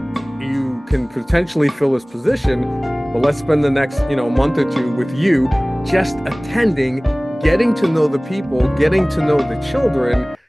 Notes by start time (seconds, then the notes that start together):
Already playing: A1 F3 A#3 C4 D4 A#4 A5 C6 D6
0.14 cross-stick, closed hi-hat, shaker
0.53 shaker
0.90 kick, closed hi-hat, shaker
1.28 kick, shaker
1.66 cross-stick, closed hi-hat, shaker
2.07 shaker
2.28 B1, shaker
2.44 A#1 C3 D3 F3 A3 C4 D4 G4 G5, kick, closed hi-hat
2.83 F4 F5, shaker
3.06 A1
3.23 cross-stick, closed hi-hat
3.62 shaker
3.92 C#5
3.97 D4 D5, kick, closed hi-hat
4.35 C4 C5, kick, shaker
4.58 A#3 A#4
4.73 cross-stick, closed hi-hat
5.15 shaker
5.36 B1
5.45 A5
5.51 A#1 D3 A3 C4 G4 G5, kick, closed hi-hat
5.89 F4 F5, shaker
6.13 A1
6.31 cross-stick, closed hi-hat
6.70 shaker
7.04 D4 D5, kick, closed hi-hat
7.43 C4 C5, kick, shaker
7.65 A#3 A#4
7.81 cross-stick, closed hi-hat
8.23 shaker
8.44 D2
8.60 C#2 D#3 F3 G#3 C#4 D#4 C5 C#5, kick, closed hi-hat
8.98 D#4 D#5, shaker
9.20 C2 F4 F5
9.39 cross-stick, closed hi-hat
9.75 C#4 C#5, shaker
10.13 D#4 D#5, kick, closed hi-hat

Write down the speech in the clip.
you can potentially fill this position, but let's spend the next, you know, month or two with you just attending, getting to know the people, getting to know the children